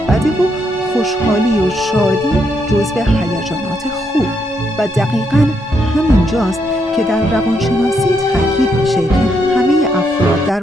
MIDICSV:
0, 0, Header, 1, 8, 480
1, 0, Start_track
1, 0, Tempo, 749064
1, 62, Time_signature, 4, 2, 24, 8
1, 6724, End_track
2, 0, Start_track
2, 0, Title_t, "Violin section"
2, 0, Program_c, 0, 48
2, 63, Note_on_c, 0, 81, 71
2, 4395, Note_off_c, 0, 81, 0
2, 4397, Note_on_c, 0, 79, 65
2, 5832, Note_on_c, 0, 78, 73
2, 5835, Note_off_c, 0, 79, 0
2, 6724, Note_off_c, 0, 78, 0
2, 6724, End_track
3, 0, Start_track
3, 0, Title_t, "Violin section"
3, 0, Program_c, 1, 48
3, 0, Note_on_c, 1, 76, 80
3, 62, Note_on_c, 1, 78, 79
3, 66, Note_off_c, 1, 76, 0
3, 998, Note_off_c, 1, 78, 0
3, 1005, Note_on_c, 1, 81, 78
3, 1486, Note_on_c, 1, 74, 66
3, 1488, Note_off_c, 1, 81, 0
3, 1974, Note_off_c, 1, 74, 0
3, 1982, Note_on_c, 1, 73, 56
3, 3406, Note_off_c, 1, 73, 0
3, 3671, Note_on_c, 1, 75, 62
3, 3896, Note_off_c, 1, 75, 0
3, 3917, Note_on_c, 1, 76, 77
3, 4877, Note_off_c, 1, 76, 0
3, 4878, Note_on_c, 1, 79, 87
3, 5835, Note_off_c, 1, 79, 0
3, 5843, Note_on_c, 1, 78, 82
3, 6304, Note_off_c, 1, 78, 0
3, 6305, Note_on_c, 1, 74, 98
3, 6724, Note_off_c, 1, 74, 0
3, 6724, End_track
4, 0, Start_track
4, 0, Title_t, "French horn section"
4, 0, Program_c, 2, 60
4, 52, Note_on_c, 2, 66, 98
4, 905, Note_off_c, 2, 66, 0
4, 1014, Note_on_c, 2, 69, 96
4, 1480, Note_on_c, 2, 62, 80
4, 1484, Note_off_c, 2, 69, 0
4, 1972, Note_off_c, 2, 62, 0
4, 1973, Note_on_c, 2, 61, 83
4, 3402, Note_off_c, 2, 61, 0
4, 3667, Note_on_c, 2, 63, 77
4, 3894, Note_off_c, 2, 63, 0
4, 3908, Note_on_c, 2, 64, 103
4, 4857, Note_on_c, 2, 67, 106
4, 4872, Note_off_c, 2, 64, 0
4, 5821, Note_on_c, 2, 66, 119
4, 5824, Note_off_c, 2, 67, 0
4, 6302, Note_off_c, 2, 66, 0
4, 6304, Note_on_c, 2, 62, 102
4, 6724, Note_off_c, 2, 62, 0
4, 6724, End_track
5, 0, Start_track
5, 0, Title_t, "Viola section"
5, 0, Program_c, 3, 48
5, 57, Note_on_c, 3, 74, 76
5, 60, Note_on_c, 3, 62, 74
5, 283, Note_off_c, 3, 62, 0
5, 771, Note_on_c, 3, 62, 77
5, 996, Note_off_c, 3, 62, 0
5, 1014, Note_on_c, 3, 69, 44
5, 1065, Note_off_c, 3, 69, 0
5, 1490, Note_on_c, 3, 62, 68
5, 1717, Note_off_c, 3, 62, 0
5, 1738, Note_on_c, 3, 69, 47
5, 1789, Note_off_c, 3, 69, 0
5, 1950, Note_off_c, 3, 74, 0
5, 1974, Note_on_c, 3, 73, 56
5, 1976, Note_on_c, 3, 61, 56
5, 2202, Note_off_c, 3, 61, 0
5, 2697, Note_on_c, 3, 61, 59
5, 2925, Note_off_c, 3, 61, 0
5, 2944, Note_on_c, 3, 69, 36
5, 2995, Note_off_c, 3, 69, 0
5, 3429, Note_on_c, 3, 61, 68
5, 3655, Note_off_c, 3, 61, 0
5, 3668, Note_on_c, 3, 69, 53
5, 3719, Note_off_c, 3, 69, 0
5, 3918, Note_on_c, 3, 64, 73
5, 4140, Note_off_c, 3, 64, 0
5, 4641, Note_on_c, 3, 64, 70
5, 4862, Note_off_c, 3, 64, 0
5, 4886, Note_on_c, 3, 71, 53
5, 4937, Note_off_c, 3, 71, 0
5, 5361, Note_on_c, 3, 64, 78
5, 5581, Note_off_c, 3, 64, 0
5, 5599, Note_on_c, 3, 71, 56
5, 5650, Note_off_c, 3, 71, 0
5, 5806, Note_off_c, 3, 73, 0
5, 5835, Note_on_c, 3, 61, 85
5, 5838, Note_on_c, 3, 73, 83
5, 6055, Note_off_c, 3, 61, 0
5, 6550, Note_on_c, 3, 49, 102
5, 6724, Note_off_c, 3, 49, 0
5, 6724, Note_off_c, 3, 73, 0
5, 6724, End_track
6, 0, Start_track
6, 0, Title_t, "Cello section"
6, 0, Program_c, 4, 48
6, 63, Note_on_c, 4, 38, 71
6, 114, Note_off_c, 4, 38, 0
6, 775, Note_on_c, 4, 38, 74
6, 826, Note_off_c, 4, 38, 0
6, 1019, Note_on_c, 4, 38, 50
6, 1070, Note_off_c, 4, 38, 0
6, 1487, Note_on_c, 4, 38, 74
6, 1539, Note_off_c, 4, 38, 0
6, 1730, Note_on_c, 4, 38, 48
6, 1781, Note_off_c, 4, 38, 0
6, 1966, Note_on_c, 4, 45, 61
6, 2018, Note_off_c, 4, 45, 0
6, 2693, Note_on_c, 4, 45, 61
6, 2744, Note_off_c, 4, 45, 0
6, 2939, Note_on_c, 4, 45, 44
6, 2990, Note_off_c, 4, 45, 0
6, 3418, Note_on_c, 4, 45, 67
6, 3469, Note_off_c, 4, 45, 0
6, 3662, Note_on_c, 4, 45, 46
6, 3713, Note_off_c, 4, 45, 0
6, 3900, Note_on_c, 4, 40, 67
6, 3951, Note_off_c, 4, 40, 0
6, 4627, Note_on_c, 4, 40, 69
6, 4678, Note_off_c, 4, 40, 0
6, 4872, Note_on_c, 4, 40, 53
6, 4924, Note_off_c, 4, 40, 0
6, 5355, Note_on_c, 4, 40, 80
6, 5407, Note_off_c, 4, 40, 0
6, 5597, Note_on_c, 4, 40, 54
6, 5648, Note_off_c, 4, 40, 0
6, 5832, Note_on_c, 4, 42, 77
6, 5883, Note_off_c, 4, 42, 0
6, 6538, Note_on_c, 4, 42, 95
6, 6589, Note_off_c, 4, 42, 0
6, 6724, End_track
7, 0, Start_track
7, 0, Title_t, "Double bass section"
7, 0, Program_c, 5, 48
7, 61, Note_on_c, 5, 38, 91
7, 112, Note_off_c, 5, 38, 0
7, 777, Note_on_c, 5, 38, 69
7, 828, Note_off_c, 5, 38, 0
7, 1018, Note_on_c, 5, 38, 54
7, 1069, Note_off_c, 5, 38, 0
7, 1489, Note_on_c, 5, 38, 70
7, 1540, Note_off_c, 5, 38, 0
7, 1731, Note_on_c, 5, 38, 52
7, 1782, Note_off_c, 5, 38, 0
7, 1969, Note_on_c, 5, 33, 71
7, 2020, Note_off_c, 5, 33, 0
7, 2696, Note_on_c, 5, 33, 54
7, 2747, Note_off_c, 5, 33, 0
7, 2945, Note_on_c, 5, 33, 43
7, 2996, Note_off_c, 5, 33, 0
7, 3432, Note_on_c, 5, 33, 64
7, 3483, Note_off_c, 5, 33, 0
7, 3681, Note_on_c, 5, 33, 50
7, 3732, Note_off_c, 5, 33, 0
7, 3922, Note_on_c, 5, 28, 73
7, 3973, Note_off_c, 5, 28, 0
7, 4646, Note_on_c, 5, 28, 73
7, 4697, Note_off_c, 5, 28, 0
7, 4883, Note_on_c, 5, 28, 50
7, 4935, Note_off_c, 5, 28, 0
7, 5366, Note_on_c, 5, 28, 78
7, 5417, Note_off_c, 5, 28, 0
7, 5601, Note_on_c, 5, 28, 64
7, 5652, Note_off_c, 5, 28, 0
7, 5845, Note_on_c, 5, 30, 88
7, 5897, Note_off_c, 5, 30, 0
7, 6544, Note_on_c, 5, 30, 91
7, 6596, Note_off_c, 5, 30, 0
7, 6724, End_track
8, 0, Start_track
8, 0, Title_t, "Taiko and cinematic ensemble drums"
8, 57, Note_on_c, 9, 41, 97
8, 121, Note_off_c, 9, 41, 0
8, 1252, Note_on_c, 9, 47, 50
8, 1316, Note_off_c, 9, 47, 0
8, 1484, Note_on_c, 9, 41, 72
8, 1548, Note_off_c, 9, 41, 0
8, 1730, Note_on_c, 9, 47, 47
8, 1794, Note_off_c, 9, 47, 0
8, 1964, Note_on_c, 9, 41, 89
8, 2028, Note_off_c, 9, 41, 0
8, 3180, Note_on_c, 9, 47, 77
8, 3244, Note_off_c, 9, 47, 0
8, 3420, Note_on_c, 9, 47, 69
8, 3484, Note_off_c, 9, 47, 0
8, 3666, Note_on_c, 9, 43, 86
8, 3730, Note_off_c, 9, 43, 0
8, 3909, Note_on_c, 9, 41, 95
8, 3973, Note_off_c, 9, 41, 0
8, 5117, Note_on_c, 9, 47, 52
8, 5181, Note_off_c, 9, 47, 0
8, 5348, Note_on_c, 9, 41, 72
8, 5413, Note_off_c, 9, 41, 0
8, 5587, Note_on_c, 9, 47, 52
8, 5651, Note_off_c, 9, 47, 0
8, 5833, Note_on_c, 9, 41, 96
8, 5897, Note_off_c, 9, 41, 0
8, 6724, End_track
0, 0, End_of_file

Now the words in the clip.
بده و خوشحالی و شادی جزو هیجانات خوب. و دقیقا همینجاست که در روانشناسی تاکید میشه که همه افراد در